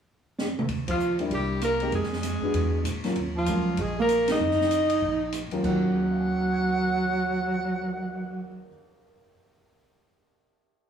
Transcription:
0.39 snare
0.59 mid tom
0.69 upright bass D#2, kick, ride
0.88 tenor saxophone F3, alto saxophone F4, kick, ride
1.00 hi-hat pedal
1.19 grand piano G3 A#3 D4 E4, ride
1.30 upright bass C2, tenor saxophone G3, kick, ride
1.35 alto saxophone G4
1.61 tenor saxophone A#3, alto saxophone A#4, cross-stick, hi-hat pedal, ride
1.80 grand piano G#3 C4 D#4 G4, ride
1.92 upright bass F2, tenor saxophone G#3, alto saxophone G#4, kick, ride
2.03 snare
2.13 snare
2.23 snare, hi-hat pedal, ride
2.41 grand piano G#3 B3 D4 F#4, muted upright bass stroke
2.54 upright bass E2, kick, ride
2.84 upright bass A#2, cross-stick, hi-hat pedal, ride
3.04 grand piano F#3 A#3 C#4 F4, snare, ride
3.16 upright bass D#2, kick, ride
3.36 tenor saxophone F3, alto saxophone F4
3.46 upright bass C#2, grand piano F#3 A#3 C#4 F4, hi-hat pedal, ride
3.77 upright bass A#1, tenor saxophone G#3, kick, ride
3.82 alto saxophone G#4
4.00 tenor saxophone A#3, alto saxophone A#4
4.09 cross-stick, hi-hat pedal, ride
4.28 tenor saxophone D#4, snare, ride
4.32 alto saxophone D#5
4.40 upright bass F#1
4.51 snare
4.61 snare
4.71 hi-hat pedal, ride
4.90 ride
5.02 upright bass A#1, kick
5.32 cross-stick, hi-hat pedal, ride
5.51 grand piano D#2 F#3 A#3 C#4 F4, muted upright bass stroke, ride
5.63 upright bass D#2, grand piano D#2 D#3 F#3 C#4 F#4, tenor saxophone F#3, alto saxophone F#5, kick, crash
5.83 cymbal swell
5.96 grand piano G#4
6.03 grand piano C#5
6.11 grand piano F5
6.20 grand piano G#5
6.30 grand piano C#6
6.41 grand piano F6
6.53 grand piano G#6

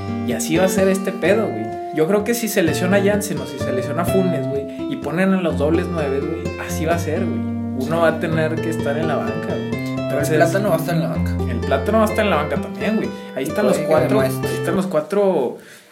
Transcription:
Already playing: steel-string acoustic guitar G2 G4
0.08 steel-string acoustic guitar A#3
0.31 muted steel-string acoustic guitar stroke
0.55 steel-string acoustic guitar A4
0.78 steel-string acoustic guitar G4, muted steel-string acoustic guitar stroke
1.25 steel-string acoustic guitar A2 F4
1.72 muted steel-string acoustic guitar stroke
2.20 muted steel-string acoustic guitar stroke
2.67 steel-string acoustic guitar A#2 A4
2.91 steel-string acoustic guitar D4
3.13 muted steel-string acoustic guitar stroke
3.37 steel-string acoustic guitar A#4
3.60 steel-string acoustic guitar A2 D5
3.84 steel-string acoustic guitar A#2
4.07 steel-string acoustic guitar C3 E5
4.55 muted steel-string acoustic guitar stroke
4.79 steel-string acoustic guitar E4
5.02 muted steel-string acoustic guitar stroke
5.50 steel-string acoustic guitar F2 A4
5.74 steel-string acoustic guitar G4
5.98 steel-string acoustic guitar A4
6.22 steel-string acoustic guitar F4
6.45 steel-string acoustic guitar C5
6.68 steel-string acoustic guitar F2
6.91 steel-string acoustic guitar G2 A#4
7.16 steel-string acoustic guitar A#3
7.86 steel-string acoustic guitar D4
8.09 steel-string acoustic guitar A#4
8.32 steel-string acoustic guitar A#2 C5
8.57 steel-string acoustic guitar A4
8.79 steel-string acoustic guitar A#4
9.03 steel-string acoustic guitar G4
9.26 steel-string acoustic guitar A2 A4
9.50 steel-string acoustic guitar A#2 A#4
9.72 steel-string acoustic guitar C3 C5
9.97 steel-string acoustic guitar E5
10.20 steel-string acoustic guitar C3 G4
10.44 steel-string acoustic guitar E4
10.67 steel-string acoustic guitar D3
10.90 steel-string acoustic guitar E3
11.14 steel-string acoustic guitar F2 C5
11.39 steel-string acoustic guitar G4
11.62 steel-string acoustic guitar A4
11.86 steel-string acoustic guitar F4
12.09 steel-string acoustic guitar C5
12.33 steel-string acoustic guitar A4
12.56 steel-string acoustic guitar G3 G4
12.81 steel-string acoustic guitar A4
13.04 steel-string acoustic guitar B4
13.49 steel-string acoustic guitar D5
13.75 steel-string acoustic guitar D4
13.97 steel-string acoustic guitar C3 C5
14.19 steel-string acoustic guitar G4
14.43 steel-string acoustic guitar A4
14.67 steel-string acoustic guitar E4

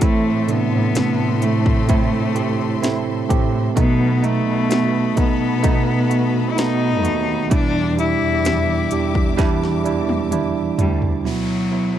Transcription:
Already playing: string section E5
0.01 cello section A2, tine electric piano A2 E3 A3 C4 E4, cello A3, string section A4 C6, kick, closed hi-hat
0.48 tine electric piano C3 A3 D4, cello B3, closed hi-hat
0.72 cello section A2
0.95 cello section A2, tine electric piano C3 A3 E4, snare, closed hi-hat
1.42 tine electric piano A3 C4 E4, cello A3, closed hi-hat
1.66 kick
1.89 tine electric piano A3 C4 E4, kick, closed hi-hat
2.35 tine electric piano A3 C4 G4, closed hi-hat
2.82 tine electric piano A3 C4 E4, snare, closed hi-hat
3.29 cello section A2, tine electric piano A3 C4 G4, kick, closed hi-hat
3.76 tine electric piano B2 F#3 A3 B3 D#4, cello section B2, cello B3, string section A4 D#5 B5, kick, closed hi-hat
4.22 tine electric piano A3 B3 D#4, cello A3, closed hi-hat
4.47 cello section B2
4.69 tine electric piano A3 B3 F#4, snare, closed hi-hat
5.16 cello section B2, tine electric piano A3 B3 D#4, cello B3, kick, closed hi-hat
5.63 tine electric piano A3 B3 D#4, kick, closed hi-hat
6.09 tine electric piano A3 B3 F#4, closed hi-hat
6.51 cello E4
6.56 cello section B2, tine electric piano A3 B3 D#4, cello D#4, snare, closed hi-hat
7.02 cello section D#2, tine electric piano A3 B3 F#4, closed hi-hat
7.50 cello section E2, tine electric piano B2 G3 D4 E4, cello D4, string section G4 E5 D6, kick, closed hi-hat
7.97 tine electric piano G3 D4 E4, cello E4, closed hi-hat
8.22 cello section E2
8.44 tine electric piano G3 D4 E4, snare, closed hi-hat
8.91 cello section E2, tine electric piano G3 D4 G4, closed hi-hat
9.15 kick
9.37 tine electric piano G3 D4 E4, kick, snare, closed hi-hat
9.63 snare
9.84 tine electric piano G3 D4 E4, closed hi-hat
10.09 high tom
10.32 tine electric piano G3 D4 E4, closed hi-hat, mid tom
10.78 cello section D2, tine electric piano G3 D4 E4, cello G3, closed hi-hat, floor tom
11.02 floor tom
11.24 tine electric piano B2 F#3 B3 E4, cello F#3, downlifter
11.72 tine electric piano F#3 B3 E4

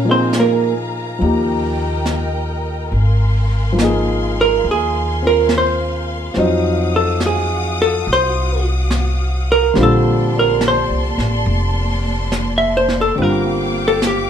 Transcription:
Already playing: upright bass A#2, string section A#4 F5 G#5 A#5
0.05 grand piano F3 A#3 D#4 G#4
0.11 hollow-body jazz guitar C4 C5
0.33 snare, hi-hat pedal
0.40 hollow-body jazz guitar A#3 A#4
1.19 upright bass D#2, grand piano F3 A#3 D#4, string section G5, brush sweep
1.23 grand piano G4, string section D#5
2.05 snare, hi-hat pedal
2.92 upright bass G#1, string section F5 G#5, brush sweep
2.96 string section C6
3.72 grand piano F3
3.77 grand piano A#3 D#4, snare, hi-hat pedal
3.84 grand piano G#4
4.41 hollow-body jazz guitar A#4
4.64 upright bass D#2, brush sweep
4.71 hollow-body jazz guitar G#4
5.22 grand piano C4 F4 A#4
5.27 hollow-body jazz guitar A#4
5.49 snare, hi-hat pedal
5.58 hollow-body jazz guitar C5
6.34 upright bass F2, grand piano F3 F#3 C4, string section F#4 F#5 D#6, brush sweep, snare
6.38 grand piano D#4
6.96 hollow-body jazz guitar A4
7.20 snare, hi-hat pedal
7.26 hollow-body jazz guitar G#4
7.82 hollow-body jazz guitar A4
8.06 upright bass C2, brush sweep
8.13 hollow-body jazz guitar C5
8.91 snare, hi-hat pedal
9.52 hollow-body jazz guitar A#4
9.74 upright bass A#1, grand piano D3 G3 C4, string section A#3 D5 A5 C6, brush sweep, snare
9.78 grand piano F4
9.83 hollow-body jazz guitar A4
10.39 hollow-body jazz guitar A#4
10.61 snare, hi-hat pedal
10.68 hollow-body jazz guitar C5
10.90 upright bass C2
11.18 upright bass A1, snare
11.46 upright bass F1, brush sweep
12.32 snare, hi-hat pedal
12.58 hollow-body jazz guitar E5
12.77 hollow-body jazz guitar C5
12.88 snare
13.01 hollow-body jazz guitar A4
13.13 grand piano D3, string section F5 G5 D6
13.17 upright bass G1, grand piano G3 C4 F4, brush sweep
13.22 hollow-body jazz guitar A#4
13.88 hollow-body jazz guitar A4
14.02 snare, hi-hat pedal
14.07 hollow-body jazz guitar G4

